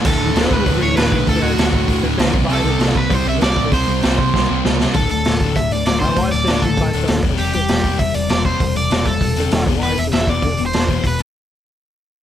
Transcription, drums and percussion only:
0.05 kick, open hi-hat, splash
0.36 snare, open hi-hat
0.51 kick
0.66 kick, open hi-hat
0.97 snare, open hi-hat
1.12 kick
1.27 kick, open hi-hat
1.58 snare, open hi-hat
1.73 kick
1.88 kick, open hi-hat
2.19 snare, open hi-hat
2.34 kick
2.49 open hi-hat
2.80 snare, open hi-hat
2.95 kick
3.10 kick, open hi-hat
3.41 snare, open hi-hat
3.56 kick
3.72 kick, open hi-hat
4.02 snare, open hi-hat
4.18 kick
4.34 kick, snare
4.65 snare
4.80 snare
4.94 kick, open hi-hat
5.09 open hi-hat
5.25 snare, open hi-hat
5.40 kick, open hi-hat
5.55 kick, open hi-hat
5.71 open hi-hat
5.86 snare, open hi-hat
6.02 kick, open hi-hat
6.16 kick, open hi-hat
6.32 open hi-hat
6.47 snare, open hi-hat
6.62 kick, open hi-hat
6.77 kick, open hi-hat
6.93 open hi-hat
7.07 snare, open hi-hat
7.23 kick, open hi-hat
7.37 open hi-hat
7.53 open hi-hat
7.68 snare, open hi-hat
7.84 kick, open hi-hat
7.99 kick, open hi-hat
8.14 open hi-hat
8.29 snare, open hi-hat
8.45 kick, open hi-hat
8.60 kick, open hi-hat
8.76 open hi-hat
8.91 snare, open hi-hat
9.05 kick, open hi-hat
9.21 kick, open hi-hat
9.36 open hi-hat
9.51 snare, open hi-hat
9.66 kick, open hi-hat
9.82 open hi-hat
9.97 open hi-hat
10.12 snare, open hi-hat
10.27 kick, open hi-hat
10.42 kick, open hi-hat
10.57 open hi-hat
10.73 snare, open hi-hat
10.88 kick, open hi-hat
11.04 kick, open hi-hat
11.19 open hi-hat

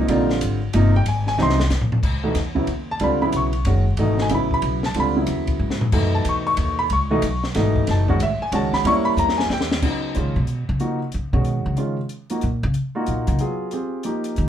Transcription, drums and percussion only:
0.08 ride
0.30 snare
0.41 hi-hat pedal, ride
0.73 ride
1.06 ride
1.27 snare
1.38 snare
1.49 snare
1.60 snare
1.70 snare, hi-hat pedal
1.81 floor tom
1.92 floor tom
2.03 kick, crash
2.35 snare, hi-hat pedal, ride
2.56 kick
2.67 ride
3.00 ride
3.32 hi-hat pedal, ride
3.53 ride
3.65 ride
3.97 ride
4.18 snare
4.29 hi-hat pedal, ride
4.51 kick
4.62 ride
4.83 snare
4.94 ride
5.26 hi-hat pedal, ride
5.47 kick, ride
5.70 snare
5.81 floor tom
5.92 kick, crash
6.25 hi-hat pedal, ride
6.57 ride
6.90 ride
7.22 hi-hat pedal, ride
7.43 snare
7.55 snare, ride
7.76 kick
7.87 snare, ride
8.08 kick
8.20 hi-hat pedal, ride
8.52 ride
8.73 snare
8.85 ride
9.17 hi-hat pedal
9.29 snare
9.39 snare
9.50 snare
9.61 snare
9.71 snare
9.82 kick, crash
10.15 closed hi-hat
10.47 closed hi-hat
10.80 closed hi-hat
11.12 closed hi-hat
11.45 closed hi-hat
11.77 closed hi-hat
12.09 closed hi-hat
12.30 closed hi-hat
12.41 closed hi-hat
12.74 closed hi-hat
13.06 closed hi-hat
13.27 closed hi-hat
13.39 closed hi-hat
13.71 closed hi-hat
14.03 closed hi-hat
14.24 closed hi-hat
14.36 closed hi-hat

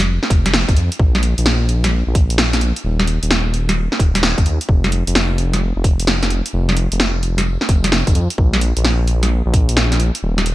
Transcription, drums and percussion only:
0.23 snare
0.30 kick, open hi-hat
0.46 snare, closed hi-hat
0.54 snare
0.69 kick, closed hi-hat
0.77 open hi-hat
0.92 closed hi-hat
0.99 kick
1.15 snare, closed hi-hat
1.23 open hi-hat
1.38 closed hi-hat
1.46 snare
1.69 open hi-hat
1.84 snare, closed hi-hat
2.15 kick, open hi-hat
2.30 closed hi-hat
2.38 snare
2.53 snare, closed hi-hat
2.61 open hi-hat
2.76 closed hi-hat
3.00 snare, closed hi-hat
3.07 open hi-hat
3.23 closed hi-hat
3.31 snare
3.54 open hi-hat
3.69 snare, closed hi-hat
3.92 snare
4.00 kick, open hi-hat
4.15 snare, closed hi-hat
4.23 snare
4.38 kick, closed hi-hat
4.46 open hi-hat
4.61 closed hi-hat
4.69 kick
4.84 snare, closed hi-hat
4.92 open hi-hat
5.07 closed hi-hat
5.15 snare
5.38 open hi-hat
5.53 snare, closed hi-hat
5.84 kick, open hi-hat
6.00 closed hi-hat
6.07 snare
6.23 snare, closed hi-hat
6.30 open hi-hat
6.46 closed hi-hat
6.69 snare, closed hi-hat
6.77 open hi-hat
6.92 closed hi-hat
7.00 snare
7.23 open hi-hat
7.38 snare, closed hi-hat
7.61 snare
7.69 kick, open hi-hat
7.84 snare, closed hi-hat
7.92 snare
8.07 kick, closed hi-hat
8.15 open hi-hat
8.30 closed hi-hat
8.38 kick
8.53 snare, closed hi-hat
8.61 open hi-hat
8.77 closed hi-hat
8.85 snare
9.08 open hi-hat
9.23 snare, closed hi-hat
9.54 kick, open hi-hat
9.69 closed hi-hat
9.77 snare
9.92 snare, closed hi-hat
10.00 open hi-hat
10.15 closed hi-hat
10.38 snare, closed hi-hat
10.46 open hi-hat

